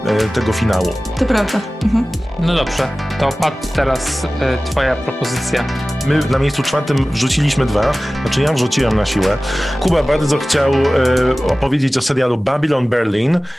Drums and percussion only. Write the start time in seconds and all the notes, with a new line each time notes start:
0.20 clap, closed hi-hat
0.73 closed hi-hat
0.81 closed hi-hat
0.85 closed hi-hat
0.92 closed hi-hat
0.95 closed hi-hat
1.05 closed hi-hat
1.17 kick
1.37 closed hi-hat
1.49 clap, closed hi-hat
1.81 kick
2.14 kick, closed hi-hat
2.78 clap, closed hi-hat
3.10 snare
3.31 closed hi-hat
3.43 closed hi-hat
3.63 closed hi-hat
3.67 closed hi-hat
3.68 closed hi-hat
3.70 closed hi-hat
3.75 kick
3.96 closed hi-hat
4.07 clap, closed hi-hat
4.72 kick, closed hi-hat
5.25 closed hi-hat
5.36 clap, closed hi-hat
5.57 closed hi-hat
5.75 snare
5.79 snare
5.89 closed hi-hat
6.01 closed hi-hat
6.21 closed hi-hat
6.33 kick
6.54 closed hi-hat
6.65 clap, closed hi-hat
6.97 kick
7.30 kick, closed hi-hat
7.94 clap, closed hi-hat
8.27 snare
8.47 closed hi-hat
8.59 closed hi-hat
8.79 closed hi-hat
8.91 kick
9.12 closed hi-hat
9.23 clap, closed hi-hat
9.88 kick, closed hi-hat
10.52 clap, closed hi-hat
11.05 closed hi-hat
11.17 closed hi-hat
11.37 closed hi-hat
11.49 kick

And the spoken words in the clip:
e, tego finału. To prawda. Mhm. No dobrze, to Pat, teraz y, twoja propozycja. My na miejscu czwartym wrzuciliśmy dwa, znaczy ja wrzuciłem na siłę. Kuba bardzo chciał e, opowiedzieć o serialu Babylon Berlin.